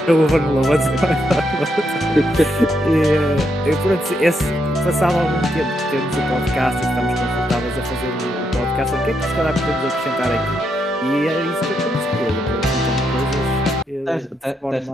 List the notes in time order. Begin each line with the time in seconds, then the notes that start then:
Already playing: F#3 A3 D4
0.10 A3 D4 F#4
0.28 C2 C3 E3 C4 E4 G4, kick, closed hi-hat
0.63 E5, closed hi-hat
0.79 C4 E4 G4
0.96 E3 C4 E4 G4 F#5, closed hi-hat
1.15 C4 E4 G4
1.30 C3 E3 G3 C4 E4 G4 G5, snare, closed hi-hat
1.65 E4, closed hi-hat
1.83 C4 E4 G4
2.00 A1 E3 C4 E4 G4, closed hi-hat
2.17 C4 E4 G4
2.34 G1 G3 B3 D4 A4 D5, kick, closed hi-hat
2.69 G1, closed hi-hat
2.85 B3 D4 A4
3.03 G3 B3 D4 A4, closed hi-hat
3.19 B3 D4 A4
3.37 G3 B3 D4 A4, kick, snare, closed hi-hat
3.72 D4, closed hi-hat
3.88 B3 D4 A4
4.06 G3 B3 D4 A4, closed hi-hat
4.23 B3 D4 A4
4.40 D2 D3 E3 A3 D4 F#4, kick, closed hi-hat
4.75 E5, closed hi-hat
4.93 A3 D4 F#4
5.08 E3 F#3 A3 D4 F#5, closed hi-hat
5.13 F#4
5.29 A3 D4 F#4
5.44 D3 E3 A3 D4 F#4 A5, snare, closed hi-hat
5.78 D4, closed hi-hat
5.97 A3 D4 F#4 A5
6.12 D2 E3 F#3 A3 D4 F#4 F#5, closed hi-hat
6.30 A3 D4 F#4
6.47 B1 B2 F#3 A3 D4 F#4 F#5, kick, closed hi-hat
6.82 B1, closed hi-hat
6.99 A3 D4 F#4
7.16 F#3 A3 D4 F#4, closed hi-hat
7.34 A3 D4 F#4
7.50 B2 F#3 A3 D4 F#4, snare, closed hi-hat
7.84 D4, closed hi-hat
8.02 A3 D4 F#4
8.19 F#3 A3 D4 F#4, closed hi-hat
8.36 A3 D4 F#4
8.53 C2 C3 E3 C4 E4 G4, kick, closed hi-hat
8.87 closed hi-hat
8.92 D5
9.04 C4 E4 G4
9.22 E3 C4 E4 G4 E5, closed hi-hat
9.39 C4 E4 G4
9.56 C3 E3 G3 C4 E4 G4, snare, closed hi-hat
9.61 E5
9.90 E4, closed hi-hat
10.09 C4 E4 G4
10.23 G#1 E3 C4 E4 G4, closed hi-hat
10.43 C4 E4 G4
10.60 G3 B3 D4 A4 D5
11.10 B3 D4 A4
11.29 G3 B3 D4 A4
11.45 B3 D4 A4
11.62 G3 B3 D4 A4, snare
11.78 snare
11.95 D4, high tom
12.13 B3 D4 A4, mid tom
12.29 G3 B3 D4 A4, mid tom
12.47 B3 D4 A4, floor tom
12.62 C2 C3 E3 G3 C4 E4 G4 C5 E5 C6, kick, crash, shaker
12.98 E4 G4, ride
13.02 C4
13.19 shaker
13.32 G3 C4 E4 G4, ride
13.64 G3 E4 G4 C5 E5, snare, ride
13.68 C3 E3 C4, shaker